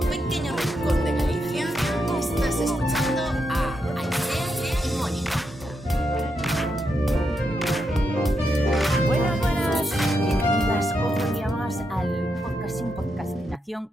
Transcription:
Already playing: tuba D2, trombone section F3 A3, euphonium F4, woodwind section F4 A4
0.00 french horn section D4 F4 A4, trumpet section C5, piccolo C6
0.25 tuba A1, euphonium G4, concert bass drum, snare
0.50 french horn section D4 F4 A4, euphonium F4, trumpet section A#4, piccolo A#5, snare
0.76 tuba D2, euphonium E4, trumpet section A4, piccolo A5, concert bass drum, snare
1.01 french horn section D4 F4 A4, euphonium D4
1.27 tuba A1, euphonium F4, concert bass drum
1.51 french horn section D4 F4 A4, trumpet section A#4, piccolo A#5, snare
1.77 tuba A#1, trombone section G3 A#3, euphonium G4, woodwind section G4 A#4, trumpet section D5, piccolo D6, concert bass drum, snare, crash
2.04 french horn section D4 G4 A#4, euphonium F4
2.27 tuba A#1, trombone section G3 A#3, euphonium E4, trumpet section D5, piccolo D6, concert bass drum, snare
2.54 euphonium D4, french horn section D4 G4 A#4, snare
2.78 tuba C2, trombone section F3 C4, euphonium C4, woodwind section F4 C5, trumpet section A5, piccolo A6, concert bass drum, snare
3.06 french horn section C4 F4 A4
3.29 tuba C2, trombone section E3 C4, woodwind section E4, trumpet section G5, piccolo G6, concert bass drum
3.57 french horn section C4 E4 C5, snare
3.80 tuba F2, euphonium A3, trombone section A3 C4, woodwind section A4 C5, trumpet section F5, piccolo F6, concert bass drum, snare
4.08 french horn section A3 F4 C5
4.32 tuba C2, woodwind section A4, concert bass drum, snare
4.58 french horn section A3 F4 C5, snare
4.82 tuba F2, woodwind section A4, concert bass drum, snare
5.09 french horn section A3 F4 C5
5.33 tuba C2, woodwind section D5, concert bass drum, snare
5.60 french horn section A3 F4 C5
5.84 tuba D2, trumpet section F5, woodwind section F5, concert bass drum, snare, crash
6.10 trombone section F3 A3, french horn section A3 F4 A4
6.24 snare
6.34 tuba A1, trumpet section E5, woodwind section E5, concert bass drum, snare
6.60 trombone section F3 A3, french horn section A3 F4 A4
6.74 snare
6.86 tuba D2, woodwind section D5, trumpet section D5, concert bass drum, snare
7.11 trombone section F3 A3, french horn section A3 F4 A4
7.37 tuba A1, trumpet section C5, woodwind section C5, concert bass drum
7.63 trombone section F3 A3, french horn section A3 F4 A4, snare
7.88 tuba G2, trumpet section A#4, woodwind section A#4, concert bass drum, snare
8.13 trombone section F3 A#3, french horn section A#3 F4 G4, trumpet section C5, woodwind section C5
8.27 snare
8.37 tuba D2, woodwind section D5, trumpet section D5, concert bass drum, snare
8.64 trombone section F3 A#3, french horn section A#3 F4 G4
8.78 snare
8.89 tuba C2, trumpet section C5, woodwind section C5, concert bass drum, snare
9.15 trombone section E3 A#3, french horn section A#3 E4 G4
9.40 tuba G1, trumpet section A#4, woodwind section A#4, concert bass drum
9.65 trombone section E3 A#3, french horn section A#3 E4 G4, snare
9.91 tuba G2, trombone section D#3 A#3, trumpet section G5, woodwind section G5, concert bass drum, snare, crash
10.18 french horn section A#3 D#4 G4
10.31 snare
10.41 tuba G2, woodwind section F5, trumpet section F5, concert bass drum, snare
10.68 french horn section A#3 D#4 G4
10.80 snare
10.93 tuba G2, trombone section D#3 A#3, trumpet section D#5, woodwind section D#5, concert bass drum, snare
11.18 french horn section A#3 D#4 G4
11.43 tuba G2, trombone section D#3 A#3, trumpet section A#4, woodwind section A#4, concert bass drum
11.70 french horn section A#3 D#4 G4, snare
11.95 tuba F2, trombone section F3 A3, trumpet section C5, woodwind section C5, concert bass drum, snare
12.21 french horn section C4 F4 A4
12.34 snare
12.46 tuba C2, euphonium A3, concert bass drum, snare
12.72 french horn section C4 F4 A4
12.84 snare
12.97 tuba F2, euphonium G3, concert bass drum, snare
13.23 french horn section C4 F4 A4
13.48 tuba C2, euphonium F3, concert bass drum, snare

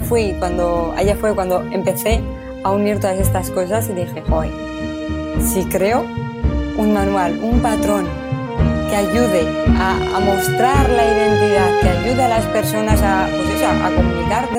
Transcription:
Already playing: timpani D#3, viola section A#3 A#4, french horn section D#4, violin section D#5, trumpet section D#5, sub drop
0.50 double bass section D#2, cello section D#2, viola section D#4
0.77 double bass section D#2, cello section D#2, viola section F#4
1.03 double bass section D#2, cello section D#2, viola section A#3, french horn section A#3, trumpet section A#4, violin section A#4, taiko
1.30 double bass section D#2, cello section D#2, viola section F#4
1.57 double bass section D#2, cello section D#2, viola section D#4
1.85 taiko mid
2.11 double bass section G#1, cello section G#2, viola section C4 C5, french horn section C4, violin section C5, trumpet section C5, taiko
2.65 double bass section G#1, cello section G#2, viola section D#4
2.92 double bass section G#1, cello section G#2, viola section G#4
3.20 double bass section G#1, cello section G#2, french horn section C4, viola section C4, trumpet section C5, violin section C5, taiko
3.46 double bass section G#1, cello section G#2, viola section G#4
3.73 double bass section G#1, cello section G#2, french horn section A#3, viola section D#4, trumpet section A#4, violin section A#4
4.02 taiko mid
4.14 french horn section G#3, violin section G#4, trumpet section G#4
4.27 cello section D#2, double bass section D#2, viola section A#3 A#4, french horn section D#4, violin section D#5, trumpet section D#5, taiko
4.81 cello section D#2, double bass section D#2, viola section D#4
5.08 double bass section D#2, cello section D#2, viola section F#4
5.36 cello section D#2, double bass section D#2, viola section A#3, french horn section A#3, violin section A#4, trumpet section A#4, taiko
5.62 cello section D#2, double bass section D#2, viola section F#4
5.89 double bass section D#2, cello section D#2, viola section D#4
6.17 taiko mid
6.43 double bass section D2, cello section D2, viola section A#3, french horn section D4, violin section D5, trumpet section D5, taiko
6.98 double bass section D2, cello section D2, viola section D4
7.25 double bass section D2, cello section D2, viola section F4
7.52 double bass section D2, cello section D2, viola section A#3, french horn section D4, violin section D5, trumpet section D5, taiko
7.78 cello section D2, double bass section D2, viola section F4
8.05 cello section D2, double bass section D2, french horn section C4, viola section D4, violin section C5, trumpet section C5
8.32 taiko mid
8.46 french horn section A#3, violin section A#4, trumpet section A#4
8.59 cello section D#2, double bass section D#2, timpani D#3, viola section A#3 A#4, french horn section D#4, trumpet section D#5, violin section D#5, taiko
9.13 cello section D#2, double bass section D#2, viola section D#4
9.40 cello section D#2, double bass section D#2, viola section F#4
9.66 double bass section D#2, cello section D#2, viola section A#3, french horn section F#4, violin section F#5, trumpet section F#5, taiko
9.93 cello section D#2, double bass section D#2, viola section F#4
10.21 double bass section D#2, cello section D#2, viola section D#4
10.47 taiko mid
10.74 double bass section G#1, cello section G#2, viola section C4 C5, french horn section G#4, violin section G#5, trumpet section G#5, taiko
11.29 double bass section G#1, cello section G#2, viola section D#4
11.55 double bass section G#1, cello section G#2, viola section G#4
11.82 double bass section G#1, cello section G#2, viola section C4, french horn section F4, violin section F5, trumpet section F5, taiko
12.09 double bass section G#1, cello section G#2, viola section G#4
12.36 double bass section G#1, cello section G#2, viola section D#4, french horn section D#4, violin section D#5, trumpet section D#5
12.63 taiko mid
12.90 cello section D#2, double bass section D#2, timpani D#3, viola section A#3 A#4, french horn section D#4, trumpet section D#5, violin section D#5, taiko
13.44 cello section D#2, double bass section D#2, viola section D#4
13.71 cello section D#2, double bass section D#2, viola section F#4
13.97 cello section D#2, double bass section D#2, viola section A#3, french horn section A#3, violin section A#4, trumpet section A#4, taiko
14.25 cello section D#2, double bass section D#2, viola section F#4
14.52 cello section D#2, french horn section C4, viola section D#4, violin section C5

